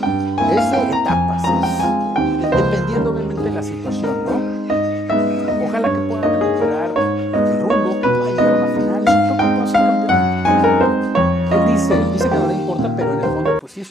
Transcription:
<<
  \new Staff \with { instrumentName = "Grand piano" } { \time 3/4 \key aes \major \tempo 4 = 165 g''4 aes''8 f''8 g''8 bes''8 | aes''4 bes''8 g''8 aes''4 | g''8. ees''16 c''4 bes'4 | aes'4. bes'8 c''4 |
\key gis \minor dis''4 e''4 dis''4 | cis''4 dis''8 gis'8 ais'4 | cis''4 dis''4 cis''4 | b'4 dis''8 r4. |
\key aes \major f''4 g''4 f''4 | ges''4 aes''8 bes'8 c''4 | des''4 ees''4 d''8. c''16 | g'4. <g' bes'>8 <g' c''>8 <bes' des''>8 | }
  \new Staff \with { instrumentName = "Grand piano" } { \time 3/4 \key aes \major g,4 <bes c' e'>4 <bes c' e'>4 | f,4 <aes c' f'>4 <aes c' f'>4 | <ees, ees c' g'>4 <des, f bes aes'>4 <ees, g des' ees'>4 | aes,4 <aes c' ees'>4 <aes c' ees'>4 |
\key gis \minor gis,4 <gis b dis'>4 <gis b dis'>4 | g,4 <ais dis'>4 <ais dis'>4 | gis,4 <gis b dis'>4 <gis b dis'>4 | b,4 <gis b dis'>4 <gis b dis'>4 |
\key aes \major aes,4 <aes c' ees'>4 <aes c' ees'>4 | ges,4 <aes c' ees'>4 <aes c' ees'>4 | f,4 <aes des' f'>4 <f, aes bes f'>4 | <ees bes>4 bes,4 ees,4 | }
>>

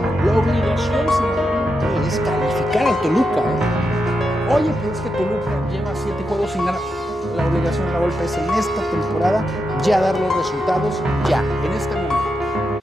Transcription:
\new Staff \with { instrumentName = "Grand piano" } { \time 6/8 \key des \major \tempo 4. = 66 << { r4. r16 des'''8 r8. | r4. r16 c'''8 r8. | r4 des''8 r4 c''8 | r4. r16 des'''8 r8. |
r4. r16 des'''8 r8. | r4. r16 c'''8 r8. | r4. r16 des'''8 r8. | } \\ { ges,,16 des,16 bes16 ees'16 des''16 bes'16 ees''8 bes'16 ees'16 bes16 des,16 | aes,,16 ees,16 aes16 ges'16 c''16 aes'16 ges''8 aes'16 ges'16 aes16 ees,16 | bes,,16 f,16 aes16 f'8 aes'16 aes,,16 ees,16 aes16 aes'8 aes'16 | des,16 aes,16 aes16 f'16 des''16 aes'16 f''8 aes'16 f'16 aes16 aes,16 |
des,16 aes,16 aes16 f'16 des''16 aes'16 f''8 aes'16 f'16 aes,16 aes16 | aes,,16 ees,16 aes16 ges'16 c''16 aes'16 ges''8 aes'16 ges'16 ees,16 aes16 | des,16 aes,16 aes16 f'16 des''16 aes'16 f''8 aes'16 f'16 aes,16 aes16 | } >> }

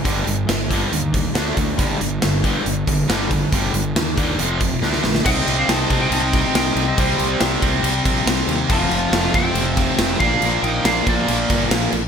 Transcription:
<<
  \new Staff \with { instrumentName = "Lead electric guitar" } { \time 4/4 \key c \dorian \tempo 4 = 139 r1 | r1 | r1 | g''8. f''16 a''8. g''16 a''16 g''8. g''8. ees''16 |
c''4 r2. | a''4. g''2 f''8~ | f''8 g''8 f''8 d''4. r4 | }
  \new Staff \with { instrumentName = "Lead electric guitar" } { \time 4/4 \key c \dorian r1 | r1 | r1 | ees'8. d'16 ees'8. ees'16 ees'16 ees'8. ees'8. c'16 |
g4 r2. | f'4. c'2 d'8~ | d'8 ees'8 d'8 bes4. r4 | }
  \new Staff \with { instrumentName = "Distorted electric guitar" } { \clef bass \time 4/4 \key c \dorian <g, d g>8 <g, d>8 <g, d>8 <g, d g>8 <g, d>8 <g, d>8 <d a d'>8 <d a>8 | <g, d g>8 <g, d>8 <g, d>8 <g, d g>8 <g, d>8 <g, d>8 <g, d g>8 <g, d>8 | <g, d g>8 <g, d>8 <g, d>8 <g, d g>8 <f, c f>8 <f, c>8 <d a d'>8 <d a>8 | <c g c'>4. <c g c'>2~ <c g c'>8 |
<c g c'>4. <c g c'>2~ <c g c'>8 | <f, c f>4. <f, c f>2 <bes, f bes>8~ | <bes, f bes>4 <bes, f bes>2~ <bes, f bes>8 r8 | }
  \new Staff \with { instrumentName = "Overdriven electric guitar" } { \clef bass \time 4/4 \key c \dorian <g, d g>8 <g, d>8 <g, d>8 <g, d g>8 <g, d>8 <g, d>8 <d a d'>8 <d a>8 | <g, d g>8 <g, d>8 <g, d>8 <g, d g>8 <g, d>8 <g, d>8 <g, d g>8 <g, d>8 | <g, d g>8 <g, d>8 <g, d>8 <g, d g>8 <f, c f>8 <f, c>8 <d a d'>8 <d a>8 | <c g c'>1 |
<c g c'>1 | <f, c f>2.~ <f, c f>8 <bes, f bes>8~ | <bes, f bes>2.~ <bes, f bes>8 r8 | }
  \new Staff \with { instrumentName = "Fingered electric bass" } { \clef bass \time 4/4 \key c \dorian g,,8 g,,8 g,,4 ees,4 d,8 d,8 | g,,8 g,,8 g,,4 g,,8 g,,8 g,,4 | g,,8 g,,8 ees,4 f,,4 d,8 bes,,8 | c,8 c,8 c,8 c8 c,4 c,8 c,8 |
c,8 c,8 c,8 c,8 c,8 bes,,8 c,8 ees,8 | f,,8 f,,8 f,,8 f,8 f,,4 f,,8 bes,,8 | bes,,8 bes,,8 bes,,8 bes,,8 bes,,8 g,,8 bes,,8 bes,,8 | }
  \new DrumStaff \with { instrumentName = "Drums" } \drummode { \time 4/4 <hh bd>8 hh8 <hh sn>8 <hh bd>8 hh8 <hh bd>8 <hh sn>8 <hh bd>8 | <hh bd>8 hh8 <hh sn>8 <hh bd>8 hh8 <hh bd>8 <hh sn>8 <hh bd>8 | <hh bd>8 hh8 <hh sn>8 <hh bd>8 hh8 <hh bd>8 sn16 sn16 sn16 sn16 | <cymc bd>8 cymc8 <cymc sn>8 <cymc bd>8 cymc8 <cymc bd>8 <cymc sn>8 cymc8 |
<cymc bd>8 cymc8 <cymc sn>8 <cymc bd>8 cymc8 <cymc bd>8 <cymc sn>8 cymc8 | <cymc bd>8 cymc8 <cymc sn>8 <cymc bd>8 cymc8 <cymc bd>8 <cymc sn>8 <cymc bd>8 | cymc8 cymc8 <cymc sn>8 <cymc bd>8 cymc8 <cymc bd>8 <cymc sn>8 cymc8 | }
>>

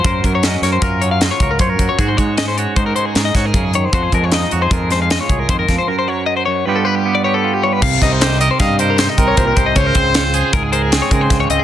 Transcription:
<<
  \new Staff \with { instrumentName = "Clean electric guitar" } { \time 5/4 \key ges \lydian \tempo 4 = 154 c''8 bes'16 des''16 ees''8 des''16 c''16 bes'8 des''16 f''16 ees''16 des''8 bes'16 c''16 bes'8 des''16 | aes'16 c''16 des''8 ees''16 c''16 des''8 c''16 bes'16 c''16 aes'8 ees''16 des''16 bes'8 aes'16 des''16 c''16 | c''8 bes'16 des''16 ees''8 des''16 c''16 bes'8 c''16 f''16 ees''16 des''8 bes'16 c''16 bes'8 c''16 | bes'16 c''16 des''8 ees''16 c''16 des''8 b'16 a'16 b'16 g'8 d''16 des''16 a'8 g'16 des''16 b'16 |
f''8 ees''16 c''16 ees''8 c''16 c''16 f''8 ees''16 bes'16 c''16 ees''8 des''16 c''16 bes'8 ees''16 | des''16 bes'16 c''8 des''16 c''16 aes'8 bes'16 aes'16 c''16 aes'8 des''16 bes'16 c''8 des''16 ees''16 aes'16 | }
  \new Staff \with { instrumentName = "Trumpet" } { \time 5/4 \key ges \lydian r1 r4 | r1 r4 | r1 r4 | r1 r4 |
r4 c''8 ees''8 ees''8 c''8 c''8 bes'4 c''8 | c''2 aes'8 bes'8 aes'4. r8 | }
  \new Staff \with { instrumentName = "Clean electric guitar" } { \time 5/4 \key ges \lydian << { bes'4 des'8 bes'8 f'4 f'8 bes'8 des''4 | ges'4 des'8 ges'8 ees'4 ees'8 ges'16 aes'4~ aes'16 | ges'16 aes'8. ees'8 ges'16 aes'16 f'4 f'8 aes'4. | bes'2 <g b f' g'>4 b8 g'8 f'4 |
r8 ees'8 g'8 bes'4 bes'8 ees'2 | r8 c'8 f'8 aes'4 aes'8 c'4. c'8 | } \\ { <ges, ges>8 ges2 ges4. ges,8 ges8 | aes,8 aes2 aes4. des8 ees8 | f8 aes2 aes4. ees8 f8 | ges,8 ges4 ges,8 g,8 g2 g8 |
c2 g4. c'8 bes,8 c8 | des2 aes,4. aes8 des4 | } >> }
  \new Staff \with { instrumentName = "Fingered electric bass" } { \clef bass \time 5/4 \key ges \lydian ges,8 ges,4 ges,8 ges,4. des,8 ges,8 ges,16 r16 | aes,8 aes,4. aes,8 r8 aes,8 aes,8 ges,4 | f,8 f,4 f,8 f,4. c,8 f,8 f,16 r16 | r1 r4 |
c,8 c,4. g,4. c,8 c,8 c,8 | des,8 des,4. des,4. des8 des,8 des,16 r16 | }
  \new DrumStaff \with { instrumentName = "Drums" } \drummode { \time 5/4 <hh bd>8 <hh bd>8 <hh sn>8 <hh sn>8 <hh bd>8 hh8 <hh sn>8 <hh bd>8 <hh bd>8 <hh bd>8 | <hh bd>8 <hh bd>8 <hh sn>8 hh8 <hh bd>8 hh8 <hh sn>8 <hh bd sn>8 <hh bd>8 hh8 | <hh bd>8 <hh bd>8 <hh sn>8 hh8 <hh bd>8 <hh sn>8 <hh sn>8 <hh bd>8 <hh bd>8 <hh bd sn>8 | r4 r4 r4 r4 r4 |
<cymc bd>8 <hh bd sn>8 <hh sn>8 hh8 <hh bd sn>8 hh8 <hh sn>8 <hh bd>8 <hh bd>8 <hh bd>8 | <hh bd>8 <hh bd>8 <hh sn>8 hh8 <hh bd>8 hh8 <hh sn>8 <hh bd>8 <hh bd sn>8 hh8 | }
>>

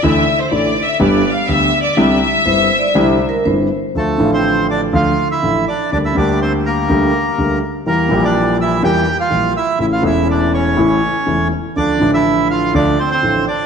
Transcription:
<<
  \new Staff \with { instrumentName = "Violin section" } { \time 4/4 \key c \mixolydian \tempo 4 = 123 e''8. c''16 \tuplet 3/2 { d''4 e''8 d''4 f''8 e''4 d''8 } | e''2. r4 | \key d \minor r1 | r1 |
r1 | r1 | r1 | }
  \new Staff \with { instrumentName = "Vibraphone" } { \time 4/4 \key c \mixolydian r1 | r4 \tuplet 3/2 { c''4 d''8 c''4 bes'8 } c''4 | \key d \minor r1 | r1 |
r1 | r1 | r1 | }
  \new Staff \with { instrumentName = "Bandoneon" } { \time 4/4 \key c \mixolydian r1 | r1 | \key d \minor <a a'>8. <c' c''>8. <d' d''>8 <f' f''>8. <e' e''>8. <d' d''>8 | <d' d''>16 <e' e''>16 <d' d''>8 <c' c''>8 <bes bes'>2 r8 |
<bes bes'>8. <d' d''>8. <e' e''>8 <g' g''>8. <f' f''>8. <e' e''>8 | <e' e''>16 <f' f''>16 <e' e''>8 <d' d''>8 <cis' cis''>2 r8 | <d' d''>8. <e' e''>8. <f' f''>8 <d' d''>8 <c' c''>16 <c' c''>8. <d' d''>8 | }
  \new Staff \with { instrumentName = "Grand piano" } { \clef bass \time 4/4 \key c \mixolydian <d, d e a e'>8 r8 <a,, a, d e a e'>8 r8 <g,, g, d g b g'>8 r8 <d, d g b g'>8 r8 | <c, c d g c' e'>8 r8 <g,, g, d g c' e'>8 r8 <c, c d g c' e'>8 r8 <g,, g, d g c' e'>8 r8 | \key d \minor <d, d f a f'>8 <a,, a, d f a f'>4. <d, d f a f'>8 r8 <a,, a, d f a f'>8 r8 | <d, d g bes g'>8 <d, d g bes g'>4. <d, d g bes g'>8 r8 <d, d g bes g'>8 r8 |
<e, e g bes g'>8 <bes,, bes, e g bes g'>4. <e, e g bes g'>8 r8 <bes,, bes, e g bes g'>8 r8 | <a,, a, cis e a e'>8 <e,, e, cis e a e'>4. <a,, a, cis e a e'>8 r8 <e,, e, cis e a e'>8 r8 | <d, d f a f'>8 <a,, a, d f a d'>4. <d, d f a f'>8 r8 <a,, a, d f a f'>8 r8 | }
>>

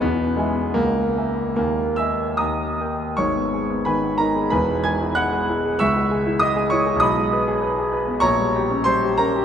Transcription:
\new Staff \with { instrumentName = "Grand piano" } { \time 2/4 \key gis \minor \tempo 4 = 94 << { b8 gis8 ais4 | ais8 <e'' e'''>8 <dis'' ais'' dis'''>4 | <cis'' cis'''>4 <b' gis'' b''>8 <ais' ais''>8 | <b' gis'' b''>8 <gis'' gis'''>8 <fis'' fis'''>4 |
<e'' cis''' e'''>4 <dis'' dis'''>8 <cis'' cis'''>8 | <dis'' b'' dis'''>8 r4. | <des'' bes'' des'''>4 <bis' bis''>8 <bes' bes''>8 | } \\ { e,8 <gis' e'' gis''>8 cis,8 <ais' e'' gis''>8 | dis,8 <ais' dis'' gis''>8 dis,8 <ais' dis'' g''>8 | <gis,, gis,>16 b16 gis'16 b16 dis16 b16 dis'16 gis'16 | <e,, e,>16 gis16 gis'16 e'16 gis16 gis'16 e'16 gis'16 |
cis,16 gis16 gis'16 e'16 gis16 gis'16 e'16 gis'16 | b,,16 gis16 b'16 gis'16 b'16 gis'16 b'16 b16 | bes,,16 g16 g'16 des'16 g16 g'16 des'16 g'16 | } >> }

